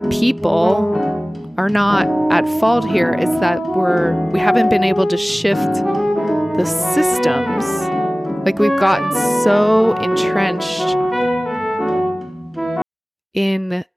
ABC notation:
X:1
M:3/4
L:1/8
Q:"Swing" 1/4=183
K:Alyd
V:1 name="Trumpet"
z6 | z6 | z6 | z6 |
z6 | z6 | z4 E F- | [K:D] F B2 A G F- |
F z3 c d- | d B2 A A F- | F4 E F- | F B2 A2 F- |
F z3 E F |]
V:2 name="Upright piano"
z4 z [D,G,CF] | z4 z [D,G,CF]- | [D,G,CF]2 z3 [C,F,B,E]- | [C,F,B,E]2 z3 [E,A,DG] |
[D,G,CF] z2 [D,G,CD] z2 | z3 [D,G,CF]3 | z [E,A,DG]3 z2 | [K:D] z3 [D,G,CE]3 |
[E,A,DF]2 [D,G,CE] z3 | z [E,A,DF]3 z2 | z [E,A,DF]3 z2 | z4 z [E,A,DF] |
z4 z [B,EFA] |]
V:3 name="Trombone"
G, z G, A, G,2- | G, z4 z | D3 E2 z | z E3 F2 |
z2 F3 G- | G z4 =G | G E D D E, F,- | [K:D] F, B,2 A, G, F,- |
F, z3 C D- | D B,2 A, A, F,- | F,4 E, F,- | F, B,2 A,2 F,- |
F, z3 E, F, |]
V:4 name="Upright bass" clef=bass
E,, z G,,2 F,,2 | E,,2 D,,2 B,,,2 | G,,,2 F,,,2 G,,,2 | A,,,2 C,, z D,,2 |
E,,2 =F,,2 E,,2 | C,,2 A,,,2 B,,,2 | C,,2 G,,,2 B,,,2 | [K:D] D,,2 F,,2 E,,2 |
D,,2 C,,2 F,,2 | D,,2 C,,2 B,,,2 | A,,, z B,,,2 C,,2 | (3D,, C,, A,,, E,, z G,,2 |
F,,2 E,,2 _E,, z |]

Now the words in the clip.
people are not at fault here. It's that we're we haven't been able to shift the systems. Like we've gotten so entrenched in